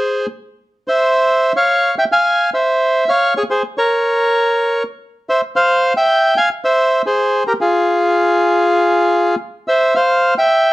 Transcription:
0, 0, Header, 1, 2, 480
1, 0, Start_track
1, 0, Key_signature, -4, "minor"
1, 0, Tempo, 553506
1, 988, Time_signature, 4, 2, 24, 8
1, 3860, Tempo, 545455
1, 7220, Tempo, 558140
1, 9333, End_track
2, 0, Start_track
2, 0, Title_t, "Bandoneon"
2, 0, Program_c, 0, 23
2, 0, Note_on_c, 0, 68, 57
2, 0, Note_on_c, 0, 72, 69
2, 225, Note_off_c, 0, 72, 0
2, 233, Note_off_c, 0, 68, 0
2, 761, Note_on_c, 0, 72, 63
2, 773, Note_on_c, 0, 76, 79
2, 1320, Note_off_c, 0, 72, 0
2, 1326, Note_off_c, 0, 76, 0
2, 1356, Note_on_c, 0, 73, 64
2, 1359, Note_on_c, 0, 77, 81
2, 1688, Note_off_c, 0, 73, 0
2, 1689, Note_off_c, 0, 77, 0
2, 1722, Note_on_c, 0, 76, 64
2, 1723, Note_on_c, 0, 79, 86
2, 1773, Note_off_c, 0, 76, 0
2, 1774, Note_off_c, 0, 79, 0
2, 1839, Note_on_c, 0, 77, 71
2, 1841, Note_on_c, 0, 80, 91
2, 2168, Note_off_c, 0, 77, 0
2, 2169, Note_off_c, 0, 80, 0
2, 2204, Note_on_c, 0, 72, 65
2, 2204, Note_on_c, 0, 76, 78
2, 2640, Note_off_c, 0, 72, 0
2, 2676, Note_on_c, 0, 77, 86
2, 2684, Note_on_c, 0, 73, 67
2, 2687, Note_off_c, 0, 76, 0
2, 2893, Note_off_c, 0, 77, 0
2, 2897, Note_off_c, 0, 73, 0
2, 2920, Note_on_c, 0, 73, 87
2, 2929, Note_on_c, 0, 68, 64
2, 2970, Note_off_c, 0, 73, 0
2, 2977, Note_off_c, 0, 68, 0
2, 3038, Note_on_c, 0, 72, 73
2, 3043, Note_on_c, 0, 68, 54
2, 3142, Note_off_c, 0, 72, 0
2, 3146, Note_off_c, 0, 68, 0
2, 3275, Note_on_c, 0, 73, 72
2, 3280, Note_on_c, 0, 70, 59
2, 4193, Note_off_c, 0, 73, 0
2, 4196, Note_off_c, 0, 70, 0
2, 4601, Note_on_c, 0, 76, 81
2, 4603, Note_on_c, 0, 72, 66
2, 4705, Note_off_c, 0, 76, 0
2, 4706, Note_off_c, 0, 72, 0
2, 4835, Note_on_c, 0, 72, 69
2, 4836, Note_on_c, 0, 77, 95
2, 5165, Note_off_c, 0, 72, 0
2, 5165, Note_off_c, 0, 77, 0
2, 5196, Note_on_c, 0, 79, 94
2, 5197, Note_on_c, 0, 76, 68
2, 5526, Note_off_c, 0, 76, 0
2, 5550, Note_on_c, 0, 80, 96
2, 5552, Note_on_c, 0, 77, 70
2, 5560, Note_off_c, 0, 79, 0
2, 5656, Note_off_c, 0, 80, 0
2, 5658, Note_off_c, 0, 77, 0
2, 5791, Note_on_c, 0, 72, 72
2, 5792, Note_on_c, 0, 76, 88
2, 6121, Note_off_c, 0, 72, 0
2, 6121, Note_off_c, 0, 76, 0
2, 6158, Note_on_c, 0, 68, 66
2, 6160, Note_on_c, 0, 72, 83
2, 6485, Note_off_c, 0, 68, 0
2, 6486, Note_off_c, 0, 72, 0
2, 6520, Note_on_c, 0, 70, 84
2, 6521, Note_on_c, 0, 67, 64
2, 6570, Note_off_c, 0, 67, 0
2, 6570, Note_off_c, 0, 70, 0
2, 6639, Note_on_c, 0, 65, 58
2, 6639, Note_on_c, 0, 68, 73
2, 8153, Note_off_c, 0, 65, 0
2, 8153, Note_off_c, 0, 68, 0
2, 8431, Note_on_c, 0, 76, 88
2, 8438, Note_on_c, 0, 72, 62
2, 8654, Note_off_c, 0, 72, 0
2, 8668, Note_on_c, 0, 77, 86
2, 8674, Note_off_c, 0, 76, 0
2, 8675, Note_on_c, 0, 72, 69
2, 9000, Note_off_c, 0, 77, 0
2, 9004, Note_off_c, 0, 72, 0
2, 9036, Note_on_c, 0, 79, 96
2, 9041, Note_on_c, 0, 76, 75
2, 9333, Note_off_c, 0, 76, 0
2, 9333, Note_off_c, 0, 79, 0
2, 9333, End_track
0, 0, End_of_file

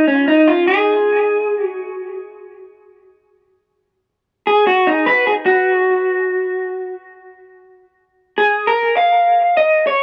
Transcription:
0, 0, Header, 1, 2, 480
1, 0, Start_track
1, 0, Tempo, 599401
1, 221, Time_signature, 4, 2, 24, 8
1, 8030, End_track
2, 0, Start_track
2, 0, Title_t, "Clean electric guitar"
2, 0, Program_c, 0, 27
2, 60, Note_on_c, 0, 61, 79
2, 219, Note_off_c, 0, 61, 0
2, 222, Note_on_c, 0, 63, 89
2, 381, Note_on_c, 0, 65, 83
2, 386, Note_off_c, 0, 63, 0
2, 537, Note_off_c, 0, 65, 0
2, 541, Note_on_c, 0, 68, 91
2, 1317, Note_off_c, 0, 68, 0
2, 1317, Note_on_c, 0, 66, 91
2, 1708, Note_off_c, 0, 66, 0
2, 3579, Note_on_c, 0, 68, 85
2, 3735, Note_off_c, 0, 68, 0
2, 3738, Note_on_c, 0, 66, 79
2, 3899, Note_on_c, 0, 63, 82
2, 3903, Note_off_c, 0, 66, 0
2, 4055, Note_on_c, 0, 71, 113
2, 4063, Note_off_c, 0, 63, 0
2, 4217, Note_off_c, 0, 71, 0
2, 4220, Note_on_c, 0, 68, 93
2, 4263, Note_off_c, 0, 68, 0
2, 4370, Note_on_c, 0, 66, 82
2, 5542, Note_off_c, 0, 66, 0
2, 6709, Note_on_c, 0, 68, 91
2, 6945, Note_on_c, 0, 70, 108
2, 6950, Note_off_c, 0, 68, 0
2, 7165, Note_off_c, 0, 70, 0
2, 7181, Note_on_c, 0, 77, 106
2, 7662, Note_off_c, 0, 77, 0
2, 7665, Note_on_c, 0, 75, 96
2, 7899, Note_off_c, 0, 75, 0
2, 7902, Note_on_c, 0, 73, 104
2, 8030, Note_off_c, 0, 73, 0
2, 8030, End_track
0, 0, End_of_file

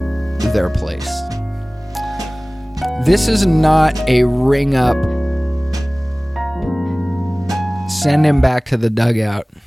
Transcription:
0, 0, Header, 1, 4, 480
1, 0, Start_track
1, 0, Key_signature, -5, "major"
1, 0, Tempo, 888889
1, 1655, Time_signature, 4, 2, 24, 8
1, 4574, End_track
2, 0, Start_track
2, 0, Title_t, "Grand piano"
2, 0, Program_c, 0, 0
2, 0, Control_c, 0, 64, 127
2, 0, Note_on_c, 0, 48, 40
2, 0, Note_on_c, 0, 53, 42
2, 0, Note_on_c, 0, 56, 40
2, 0, Note_on_c, 0, 63, 46
2, 0, Note_on_c, 0, 65, 45
2, 0, Note_on_c, 0, 73, 74
2, 244, Note_on_c, 0, 75, 56
2, 530, Note_off_c, 0, 65, 0
2, 562, Note_off_c, 0, 75, 0
2, 575, Note_on_c, 0, 77, 57
2, 1052, Note_off_c, 0, 77, 0
2, 1054, Note_on_c, 0, 80, 64
2, 1494, Note_off_c, 0, 80, 0
2, 1520, Note_on_c, 0, 78, 74
2, 1535, Note_on_c, 0, 71, 43
2, 1645, Note_off_c, 0, 56, 0
2, 1646, Note_off_c, 0, 53, 0
2, 1650, Note_off_c, 0, 63, 0
2, 1650, Note_on_c, 0, 54, 40
2, 1653, Note_on_c, 0, 56, 41
2, 1654, Note_on_c, 0, 59, 38
2, 1658, Note_on_c, 0, 63, 46
2, 1662, Control_c, 0, 64, 0
2, 1663, Note_off_c, 0, 73, 0
2, 1667, Note_off_c, 0, 48, 0
2, 1742, Control_c, 0, 64, 127
2, 2124, Note_off_c, 0, 78, 0
2, 2151, Note_on_c, 0, 75, 62
2, 2454, Note_off_c, 0, 71, 0
2, 2595, Note_off_c, 0, 56, 0
2, 2595, Note_on_c, 0, 53, 35
2, 2601, Note_off_c, 0, 75, 0
2, 2603, Note_on_c, 0, 56, 31
2, 2605, Note_off_c, 0, 59, 0
2, 2612, Note_off_c, 0, 54, 0
2, 2613, Note_on_c, 0, 59, 33
2, 2614, Note_off_c, 0, 63, 0
2, 2622, Control_c, 0, 64, 0
2, 2622, Note_on_c, 0, 63, 38
2, 2627, Note_on_c, 0, 73, 63
2, 2638, Note_on_c, 0, 65, 43
2, 2731, Control_c, 0, 64, 127
2, 3399, Note_off_c, 0, 73, 0
2, 3434, Note_on_c, 0, 82, 66
2, 3439, Note_on_c, 0, 77, 44
2, 3530, Note_off_c, 0, 53, 0
2, 3538, Note_on_c, 0, 53, 36
2, 3552, Note_off_c, 0, 56, 0
2, 3560, Note_on_c, 0, 56, 34
2, 3561, Note_off_c, 0, 65, 0
2, 3570, Note_off_c, 0, 59, 0
2, 3575, Note_off_c, 0, 63, 0
2, 3577, Control_c, 0, 64, 0
2, 3577, Note_on_c, 0, 58, 32
2, 3600, Note_on_c, 0, 60, 41
2, 3688, Control_c, 0, 64, 127
2, 3880, Note_off_c, 0, 82, 0
2, 4056, Note_on_c, 0, 80, 78
2, 4322, Note_off_c, 0, 77, 0
2, 4330, Note_off_c, 0, 80, 0
2, 4330, Note_on_c, 0, 77, 54
2, 4374, Note_off_c, 0, 77, 0
2, 4381, Note_on_c, 0, 78, 63
2, 4574, Note_off_c, 0, 53, 0
2, 4574, Note_off_c, 0, 56, 0
2, 4574, Note_off_c, 0, 58, 0
2, 4574, Note_off_c, 0, 60, 0
2, 4574, Note_off_c, 0, 78, 0
2, 4574, End_track
3, 0, Start_track
3, 0, Title_t, "Upright bass"
3, 0, Program_c, 1, 32
3, 0, Note_on_c, 1, 37, 52
3, 674, Note_off_c, 1, 37, 0
3, 700, Note_on_c, 1, 32, 53
3, 1479, Note_off_c, 1, 32, 0
3, 1495, Note_on_c, 1, 39, 45
3, 1642, Note_off_c, 1, 39, 0
3, 1660, Note_on_c, 1, 32, 59
3, 2595, Note_off_c, 1, 32, 0
3, 2617, Note_on_c, 1, 37, 55
3, 3550, Note_off_c, 1, 37, 0
3, 3576, Note_on_c, 1, 42, 65
3, 4505, Note_off_c, 1, 42, 0
3, 4523, Note_on_c, 1, 37, 59
3, 4574, Note_off_c, 1, 37, 0
3, 4574, End_track
4, 0, Start_track
4, 0, Title_t, "Drums"
4, 213, Note_on_c, 9, 38, 33
4, 213, Note_on_c, 9, 44, 37
4, 267, Note_off_c, 9, 38, 0
4, 267, Note_off_c, 9, 44, 0
4, 538, Note_on_c, 9, 38, 21
4, 592, Note_off_c, 9, 38, 0
4, 703, Note_on_c, 9, 25, 26
4, 703, Note_on_c, 9, 38, 19
4, 757, Note_off_c, 9, 38, 0
4, 1182, Note_on_c, 9, 38, 29
4, 1182, Note_on_c, 9, 44, 42
4, 1236, Note_off_c, 9, 38, 0
4, 1236, Note_off_c, 9, 44, 0
4, 1493, Note_on_c, 9, 38, 21
4, 1547, Note_off_c, 9, 38, 0
4, 1653, Note_off_c, 9, 25, 0
4, 1653, Note_on_c, 9, 25, 23
4, 2132, Note_on_c, 9, 38, 33
4, 2132, Note_on_c, 9, 44, 36
4, 2186, Note_off_c, 9, 38, 0
4, 2186, Note_off_c, 9, 44, 0
4, 2613, Note_off_c, 9, 25, 0
4, 2613, Note_on_c, 9, 25, 28
4, 3094, Note_on_c, 9, 38, 30
4, 3094, Note_on_c, 9, 44, 40
4, 3148, Note_off_c, 9, 38, 0
4, 3148, Note_off_c, 9, 44, 0
4, 3569, Note_off_c, 9, 25, 0
4, 3569, Note_on_c, 9, 25, 27
4, 4043, Note_on_c, 9, 38, 32
4, 4043, Note_on_c, 9, 44, 43
4, 4097, Note_off_c, 9, 38, 0
4, 4097, Note_off_c, 9, 44, 0
4, 4527, Note_off_c, 9, 25, 0
4, 4527, Note_on_c, 9, 25, 30
4, 4574, Note_off_c, 9, 25, 0
4, 4574, End_track
0, 0, End_of_file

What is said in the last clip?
their place. This is not a ring up, send him back to the dugout